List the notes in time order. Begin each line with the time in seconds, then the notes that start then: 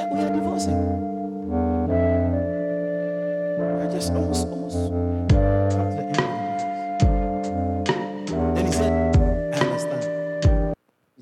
Already playing: G3 D4 A4 A#4 F5
0.14 G3 D4 A4 A#4
0.19 F5
0.43 F2
0.59 F2
1.45 E2
1.86 F2 E3 D4 A4 C5 E5
1.90 F3 E5
2.32 D5
3.57 F3 D4 A4 C5
3.61 E5
3.68 F5
4.02 F2
4.29 E2
4.72 F2
4.88 F2
5.28 G2 G3 D4 A4 C5 D5, kick, closed hi-hat
5.33 F5
5.70 F5, shaker
6.14 closed hi-hat
6.18 cross-stick
6.59 shaker
6.99 G3 D4 A4 C5, kick, closed hi-hat
7.04 D5
7.29 F2
7.44 F2, shaker
7.86 cross-stick, closed hi-hat
8.27 E2 E3 D4 G4, closed hi-hat, shaker
8.32 A#4 E5
8.72 E2 E5, closed hi-hat
9.13 kick, shaker
9.18 D5
9.57 closed hi-hat
9.61 cross-stick
10.01 shaker
10.42 E3 D4 G4 A#4, kick, closed hi-hat
10.47 G5